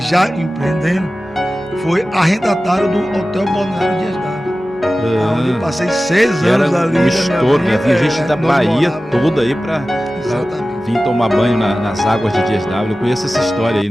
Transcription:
grand piano
Already playing: D#2 A#2 D#3 F#3 F#4 D#5 G#5
0.04 F#5
0.23 A#2 C#5
0.60 C#2 C#5
0.65 F#4
0.98 G#2
1.36 C#3 C#5 F#5
1.72 F#3
2.06 G#3
2.42 F#3 F5
2.76 G#1 F#4 D#5
3.11 G#2
3.46 C#3 G#5
3.80 F#3 C#5 F#5
4.13 G#3
4.46 F#3
4.82 F#2 A#4 D#5
5.15 C#3
5.51 A#3
5.79 D#5
5.86 C#4 A#4 C#5
6.24 F#4
6.60 C#4
6.95 C#2 A#4 C#5
7.30 C#3 D#5
7.65 A#3 C#5
8.00 A#4
8.05 C#4
8.42 F#4
8.77 C#4
9.12 C#2 F#4 C#5
9.51 G#2
9.88 C#3 C#5 F#5
10.25 F#3
10.59 G#3
10.95 F#3 F5
11.29 G#1 F#4 D#5
11.64 G#2
11.97 C#3 G#5
12.33 F#3 C#5 F#5
12.67 G#3
13.01 F#3
13.34 F#2 A#4 D#5
13.70 C#3

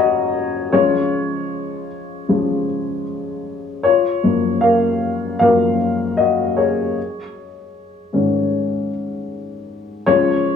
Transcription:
upright piano
Already playing: F4 F#4 C#5 D#5 A#5
0.72 C#3 F3 G#3 F4 C#5
2.28 C#3 F3 G#3
3.83 F4 C#5
4.23 F#2 F3 A#3
4.61 A#4 F5
5.39 F#2 F3 A#3 A#4 F5
6.17 F#4 D#5
6.57 G#4 C#5
8.13 G#2 D#3 C#4
10.07 C#3 F3 G#3 F4 C#5

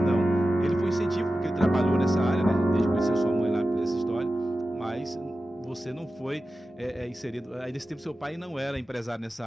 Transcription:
felt piano
Already playing: F#2 G#3 A#3 C#4 F4
1.61 F#2 G#3 A#3 C#4
1.65 F#4
2.44 F#2 G#3 A#3 C#4
2.48 F4
2.80 G#3
2.85 C4
2.91 D#4
2.96 F4

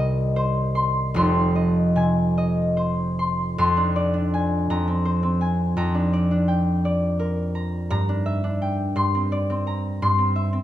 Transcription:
harp
Already playing: C2 C3 G3 D#5 G5 A#5 C6
0.36 C5
0.75 C6
1.14 F1 F2 C6
1.56 D#5
1.96 C3 G#5
2.38 D#5
2.77 C5
3.19 C6
3.58 F2 C6
3.77 D4
3.96 D5
4.14 D4
4.34 G#5
4.70 F2 A#5
4.88 C4
5.05 C5
5.23 C4
5.41 G#5
5.77 F2 A#5
5.95 D4
6.13 D5
6.31 D4
6.48 G5
6.85 D5
7.19 A#4
7.55 A#5
7.90 G2 A#5
8.09 D4
8.26 E5
8.44 D4
8.62 G5
8.96 G2 C6
9.15 C4
9.32 D5
9.50 C4
9.67 A#5
10.02 G2 C6
10.18 C4
10.36 E5
10.53 C4

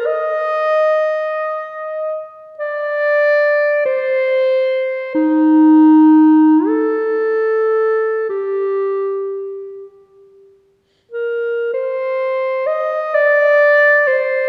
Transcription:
clarinet
0.06 D#5
2.59 D5
3.86 C5
5.15 D#4
6.67 A4
8.29 G4
11.12 A#4
11.73 C5
12.67 D#5
13.14 D5
14.08 C5

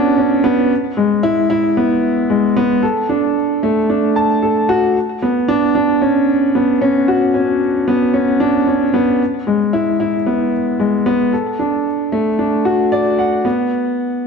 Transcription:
grand piano
Already playing: B3 C#4 D4 F#4
0.17 C#4
0.44 B3
0.97 G#3
1.23 E4
1.50 E4
1.77 B3
2.30 G#3
2.56 B3
2.83 A4
3.09 D4
3.63 A3
3.90 D4
4.16 A5
4.42 A4
4.69 F#4
5.22 B3
5.48 D4
5.75 D4
6.02 C#4
6.55 B3
6.82 C#4
7.08 F#4
7.34 C#4
7.88 B3
8.14 C#4
8.40 D4
8.67 C#4
8.94 B3
9.47 G#3
9.73 E4
10.00 E4
10.26 B3
10.80 G#3
11.06 B3
11.33 A4
11.59 D4
12.12 A3
12.39 D4
12.65 F#4
12.92 D5
13.19 F#5
13.45 B3

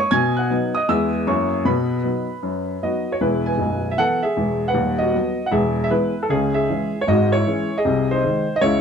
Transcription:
grand piano
Already playing: C#6
0.00 C#5
0.11 B2 G#5 G#6
0.37 F#5 F#6
0.50 F#3 B3 D#4
0.75 D#5 D#6
0.88 E2 G#3 B3 E4 E5 E6
1.27 F#2 F#3 A#3 E4 C#5 C#6
1.65 B2 B4 B5
2.04 F#3 B3 D#4
2.43 F#2
2.83 F#3 B3 D#4 F#4 D#5
3.12 C#5
3.21 E1 E2 E4 B4
3.46 B4 G#5
3.58 B0 B1
3.91 E5
3.98 E3 B3 A4 F#5
4.23 G#4 E5
4.37 E1 E2
4.68 B4 F#5
4.74 D#1 D#2
4.98 F#4 D#5
5.14 F#3 B3
5.46 F#5
5.51 E1 E2 G#4 E5
5.84 E5
5.90 E3 G#3 B3 E4 B4
6.23 A4
6.29 C#2 C#3 C#4 G#4
6.54 G#4 E5
6.70 E3 G#3 C#4
7.01 C#5
7.07 G#1 G#2 F#4 D#5
7.32 E4 C#5
7.47 E3 G#3 C#4
7.78 G#4 D#5
7.85 C2 C3
8.11 D#4 C5
8.24 D#3 G#3 D#4
8.56 D#5
8.61 C#2 C#3 E4 C#5

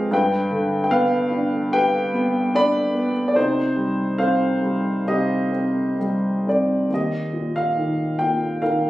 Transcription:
grand piano
Already playing: G#3 C4 F4 G4 G#4 B4 D#5 F5 G5
0.11 G2 B4 G5
0.50 D3
0.84 G5
0.91 B3 B4 F5
1.31 D4
1.72 G4 B4 G5
2.13 B3
2.54 D4 D5 B5
2.95 B3
3.28 D5
3.35 C3 D#4 C5
3.76 G3
4.18 C4 C5 F5
4.63 G3
5.07 C3 G4 D#5
5.52 C4
6.00 G3
6.47 C4 D5
6.90 D#2 G4
6.94 D#5
7.33 A#2
7.56 F5
7.77 D#3
8.19 A#2 G5
8.62 D#3 A#4 F5

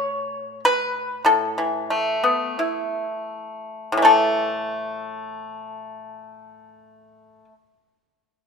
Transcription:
pipa
Already playing: A2 C#5
0.65 B4
1.25 A2 A4
1.58 E3
1.90 A3
2.24 B3
2.59 E4
3.92 A2
3.97 E3
4.02 A3 A4

